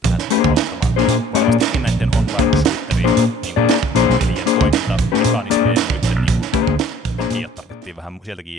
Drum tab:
HH |x-x-x-x-x-x-x-x-|x-x-x-x-x-x-x-x-|x-x-x-x-x-x-x-x-|x-x-x-x-x-x-x-x-|
SD |-o--o--o----o---|-o--o--o----o-oo|-o--o--o----o-o-|-o--o--o----o-o-|
BD |o--o--o------o--|o-oo--o------o--|o--o--o------o--|o-oo--o------o--|